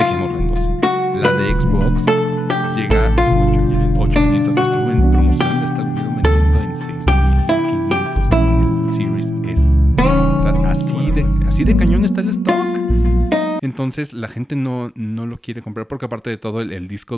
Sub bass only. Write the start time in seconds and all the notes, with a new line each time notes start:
0.39 D#1
1.49 D#1
1.65 D1
2.90 A1
3.31 G1
3.73 F1
4.98 C2
6.23 D2
7.06 C2
8.16 G1
8.31 A#1
9.57 C#2
9.98 D#1
10.39 D#1
11.07 E1
11.23 G1
11.64 G#1
12.89 A#1